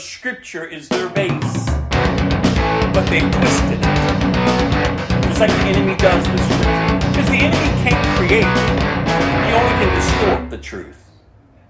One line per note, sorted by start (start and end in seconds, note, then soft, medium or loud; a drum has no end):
0.91 snare medium
1.16 high tom medium
1.29 high tom medium
1.42 mid tom medium
1.55 mid tom medium
1.67 floor tom loud
1.92 2.04 B0 medium
1.92 2.04 B1 medium
1.92 2.04 F#2 loud
1.92 kick loud
1.92 crash medium
2.05 2.17 B0 medium
2.05 2.16 B1 medium
2.05 2.17 F#2 medium
2.05 kick medium
2.17 2.30 B0 medium
2.17 2.29 B1 medium
2.17 2.29 F#2 medium
2.17 kick medium
2.30 2.42 B0 medium
2.30 2.42 B1 medium
2.30 2.42 F#2 medium
2.30 kick medium
2.43 2.55 B0 medium
2.43 2.56 B1 medium
2.43 2.56 F#2 medium
2.43 snare loud
2.43 crash medium
2.56 2.80 A1 medium
2.56 2.81 A2 loud
2.56 2.81 E3 loud
2.56 2.81 A3 loud
2.56 kick loud
2.81 2.93 B0 medium
2.81 2.93 B1 medium
2.81 2.93 F#2 medium
2.81 kick loud
2.94 3.06 B0 medium
2.94 3.06 B1 medium
2.94 3.06 F#2 medium
2.94 kick loud
2.94 crash medium
3.07 3.19 B0 medium
3.07 3.19 B1 medium
3.07 3.19 F#2 medium
3.07 kick medium
3.20 3.32 B0 medium
3.20 3.31 B1 medium
3.20 3.32 F#2 medium
3.20 kick medium
3.32 3.44 B0 medium
3.32 3.44 B1 medium
3.32 3.43 F#2 medium
3.32 kick medium
3.44 3.57 F#1 medium
3.44 3.57 F#2 medium
3.44 3.57 C#3 medium
3.44 snare loud
3.44 crash medium
3.57 3.82 B0 medium
3.57 3.78 B1 medium
3.57 3.78 F#2 medium
3.57 kick medium
3.82 4.07 G1 loud
3.82 4.07 G2 medium
3.82 4.08 D3 loud
3.82 4.08 G3 loud
3.82 kick loud
3.96 kick loud
3.96 crash medium
4.08 4.21 B0 medium
4.08 4.19 B1 medium
4.08 4.19 F#2 medium
4.08 kick medium
4.20 4.33 B0 medium
4.20 4.34 B1 medium
4.20 4.33 F#2 medium
4.20 kick medium
4.34 4.58 B1 medium
4.34 4.59 B2 medium
4.34 4.59 F#3 loud
4.34 4.59 B3 medium
4.34 kick medium
4.47 snare loud
4.47 crash medium
4.59 4.71 B0 medium
4.59 4.71 B1 medium
4.59 4.72 F#2 medium
4.59 kick medium
4.72 4.84 G1 loud
4.72 4.84 G2 medium
4.72 4.84 D3 loud
4.72 kick medium
4.85 4.97 B0 medium
4.85 4.97 B1 medium
4.85 4.98 F#2 medium
4.85 kick medium
4.98 muted fingered electric bass stroke soft
4.98 muted distorted electric guitar stroke medium
4.98 crash medium
5.10 5.22 B0 medium
5.10 5.22 B1 medium
5.10 5.22 F#2 medium
5.10 kick medium
5.23 5.35 B0 medium
5.23 5.35 B1 medium
5.23 5.36 F#2 medium
5.23 kick medium
5.36 5.47 B0 medium
5.36 5.48 B1 medium
5.36 5.49 F#2 medium
5.36 kick medium
5.48 5.60 B0 medium
5.48 5.61 B1 medium
5.48 5.61 F#2 loud
5.48 snare loud
5.48 crash medium
5.61 5.73 B0 medium
5.61 5.74 B1 medium
5.61 5.74 F#2 medium
5.61 kick medium
5.74 5.86 B0 medium
5.74 5.87 B1 medium
5.74 5.87 F#2 medium
5.74 kick medium
5.87 muted fingered electric bass stroke soft
5.87 muted distorted electric guitar stroke medium
5.99 6.11 B0 medium
5.99 6.12 B1 loud
5.99 6.12 F#2 loud
5.99 kick loud
5.99 crash medium
6.12 6.24 B0 medium
6.12 6.25 B1 medium
6.12 6.25 F#2 medium
6.12 kick medium
6.25 6.37 B0 medium
6.25 6.38 B1 medium
6.25 6.38 F#2 medium
6.25 kick medium
6.38 6.50 B0 medium
6.38 6.50 B1 medium
6.38 6.51 F#2 medium
6.38 kick medium
6.50 6.62 B0 medium
6.50 6.64 B1 medium
6.50 6.64 F#2 medium
6.50 snare loud
6.50 crash medium
6.63 6.87 A1 medium
6.63 6.89 A2 loud
6.63 6.89 E3 loud
6.63 6.89 A3 loud
6.63 kick loud
6.88 7.00 B0 medium
6.88 7.01 B1 medium
6.88 7.02 F#2 medium
6.88 kick medium
7.01 7.13 B0 medium
7.01 7.14 B1 medium
7.01 7.14 F#2 medium
7.01 kick medium
7.01 crash medium
7.14 7.26 B0 medium
7.14 7.26 B1 medium
7.14 7.26 F#2 medium
7.14 kick medium
7.27 7.39 B0 medium
7.27 7.39 B1 medium
7.27 7.39 F#2 medium
7.27 kick medium
7.40 7.51 B0 medium
7.40 7.52 B1 medium
7.40 7.52 F#2 medium
7.40 kick medium
7.52 7.64 F#1 medium
7.52 7.65 F#2 loud
7.52 7.65 C#3 loud
7.52 snare loud
7.52 crash medium
7.65 7.89 B0 medium
7.65 7.86 B1 medium
7.65 7.86 F#2 medium
7.65 kick medium
7.91 8.15 G1 loud
7.91 8.16 G2 medium
7.91 8.16 D3 loud
7.91 8.16 G3 loud
7.91 kick loud
8.04 kick medium
8.04 crash medium
8.16 8.28 B0 medium
8.16 8.28 B1 medium
8.16 8.29 F#2 medium
8.16 kick medium
8.29 8.41 B0 medium
8.29 8.42 B1 medium
8.29 8.42 F#2 medium
8.29 kick medium
8.42 8.66 B1 medium
8.42 8.67 B2 medium
8.42 8.67 F#3 loud
8.42 8.67 B3 medium
8.42 kick medium
8.55 snare loud
8.55 crash medium
8.68 8.80 B0 medium
8.68 8.80 B1 medium
8.68 8.81 F#2 medium
8.68 kick medium
8.80 8.92 G1 loud
8.80 8.93 G2 loud
8.80 8.93 D3 loud
8.80 kick medium
8.93 9.05 B0 medium
8.93 9.06 B1 medium
8.93 9.06 F#2 medium
9.06 9.18 A1 loud
9.06 9.18 A2 loud
9.06 9.18 E3 loud
9.06 snare medium
9.18 9.31 F#1 medium
9.18 9.31 F#2 loud
9.18 9.31 C#3 loud
9.18 snare medium
9.31 9.44 B0 loud
9.31 9.43 B1 medium
9.31 9.44 F#2 loud
9.31 high tom medium
9.44 9.56 C#1 medium
9.44 9.56 C#2 medium
9.44 9.56 G#2 loud
9.44 high tom medium
9.56 9.81 B0 medium
9.56 9.82 B1 medium
9.56 9.81 F#2 loud
9.56 9.82 B2 loud
9.56 mid tom medium
9.71 mid tom medium
9.82 10.07 F#1 medium
9.82 10.06 F#2 medium
9.82 10.07 C#3 medium
9.82 10.08 F#3 medium
9.82 floor tom loud
9.96 floor tom medium
10.07 10.32 B0 medium
10.07 10.28 B1 medium
10.07 10.29 F#2 medium
10.07 10.29 B2 loud
10.07 kick loud
10.07 crash loud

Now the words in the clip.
Scripture is their base, but they've twisted it just like the enemy does with Scripture. Because the enemy can't create, he only can distort the truth.